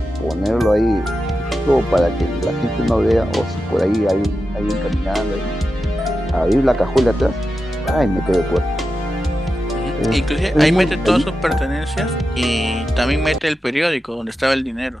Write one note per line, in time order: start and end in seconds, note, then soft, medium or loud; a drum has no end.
0.00 0.58 C2 medium
0.00 0.57 A#2 medium
0.00 0.57 C3 medium
0.00 0.63 D#3 medium
0.00 0.63 A#3 soft
0.00 0.59 C4 medium
0.00 0.63 D4 medium
0.00 0.12 D#4 medium
0.00 0.11 C5 medium
0.15 closed hi-hat soft
0.30 closed hi-hat medium
0.46 closed hi-hat medium
0.60 1.27 A#1 loud
0.60 4.21 D3 medium
0.60 4.21 F3 medium
0.60 4.21 A#3 medium
0.60 4.21 F4 medium
0.60 1.04 A#4 medium
0.60 1.07 G5 loud
0.60 kick loud
0.60 closed hi-hat medium
1.06 1.49 G#4 medium
1.06 1.48 F5 loud
1.06 closed hi-hat medium
1.29 1.95 A#1 loud
1.29 kick loud
1.51 2.39 F4 medium
1.51 2.38 D5 loud
1.51 snare loud
1.51 closed hi-hat medium
1.97 2.45 A#1 loud
1.97 3.30 G#3 medium
1.97 3.30 C4 medium
1.97 2.43 D4 medium
1.97 kick loud
1.97 closed hi-hat medium
2.20 kick medium
2.42 2.68 D3 loud
2.42 3.76 D4 medium
2.42 3.75 A#4 medium
2.42 closed hi-hat medium
2.66 2.87 A#1 loud
2.88 4.21 F2 loud
2.88 kick loud
2.88 closed hi-hat medium
3.11 kick medium
3.11 cross-stick medium
3.34 snare loud
3.34 closed hi-hat medium
3.79 closed hi-hat soft
3.94 closed hi-hat medium
4.09 closed hi-hat medium
4.24 4.90 F1 loud
4.24 6.95 D#3 medium
4.24 6.95 F3 medium
4.24 4.85 G3 medium
4.24 4.85 G#3 medium
4.24 6.95 C4 medium
4.24 4.70 D#4 medium
4.24 6.95 F4 medium
4.24 kick loud
4.24 closed hi-hat medium
4.69 4.85 D#4 medium
4.69 4.83 C5 medium
4.69 closed hi-hat medium
4.93 5.58 F1 loud
4.93 kick loud
5.14 5.96 G#4 medium
5.14 6.01 D#5 medium
5.14 snare loud
5.14 closed hi-hat medium
5.61 6.26 F1 loud
5.61 kick loud
5.61 closed hi-hat medium
5.84 kick medium
5.98 6.06 E5 medium
6.05 6.48 G#3 soft
6.05 6.48 D#4 medium
6.05 6.48 G4 soft
6.05 6.94 G#4 medium
6.05 6.99 F5 loud
6.05 closed hi-hat medium
6.29 6.95 F1 loud
6.29 kick loud
6.52 closed hi-hat medium
6.75 cross-stick medium
6.96 7.19 G#1 loud
6.96 7.87 B2 medium
6.96 7.87 D#3 medium
6.96 7.84 F#3 medium
6.96 7.87 F#3 medium
6.96 7.84 A#3 medium
6.96 7.85 B3 medium
6.96 7.87 F#4 medium
6.96 7.62 F#4 medium
6.96 7.61 D#5 loud
6.96 snare loud
6.96 closed hi-hat medium
7.20 7.85 G#1 loud
7.20 kick loud
7.43 closed hi-hat soft
7.58 closed hi-hat medium
7.73 closed hi-hat medium
7.87 8.54 G1 loud
7.87 11.48 D3 medium
7.87 9.21 F3 medium
7.87 11.48 F3 medium
7.87 13.38 A#3 medium
7.87 9.21 A#3 medium
7.87 9.21 D4 medium
7.87 11.48 F4 medium
7.87 8.25 A#4 medium
7.87 8.27 G5 loud
7.87 kick loud
7.87 closed hi-hat medium
8.26 8.33 E5 medium
8.33 8.77 G#4 medium
8.33 8.75 F5 loud
8.33 closed hi-hat medium
8.56 9.22 G1 loud
8.56 kick loud
8.78 9.67 F4 medium
8.78 9.66 C5 medium
8.78 snare loud
8.78 closed hi-hat medium
9.24 10.12 G1 loud
9.24 kick loud
9.24 closed hi-hat medium
9.47 kick medium
9.69 11.03 F4 medium
9.69 11.02 D5 medium
9.69 closed hi-hat medium
10.15 11.48 G1 loud
10.15 kick loud
10.15 closed hi-hat medium
10.38 kick medium
10.61 snare loud
10.61 closed hi-hat medium
10.84 cross-stick medium
11.06 open hi-hat medium
11.51 12.00 C2 loud
11.51 13.38 A#2 medium
11.51 13.38 C3 medium
11.51 13.32 C4 medium
11.51 11.95 A#4 medium
11.51 11.94 G5 loud
11.51 kick loud
11.51 closed hi-hat medium
11.97 12.19 D2 loud
11.97 13.30 D3 medium
11.97 13.30 D#3 medium
11.97 13.30 A#3 medium
11.97 12.40 G#4 medium
11.97 12.44 F5 loud
11.97 closed hi-hat medium
12.20 12.86 D#2 loud
12.20 kick loud
12.42 13.30 G4 medium
12.42 13.36 D#5 loud
12.42 snare loud
12.42 closed hi-hat medium
12.88 13.36 C2 loud
12.88 kick loud
12.88 closed hi-hat medium
13.11 kick medium
13.33 13.38 A#1 loud
13.33 13.38 D#3 soft
13.33 13.38 A#3 soft
13.33 13.38 C4 loud
13.33 13.38 D4 medium
13.33 13.38 D#4 medium
13.33 13.38 C5 medium
13.33 closed hi-hat medium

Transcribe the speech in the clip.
ponerlo ahí justo para que la gente no vea, o si por ahí hay alguien caminando ahí, abrir la cajuela atrás, y meter el cuerpo. Inclusive ahí mete todas sus pertenencias y también mete el periódico donde estaba el dinero,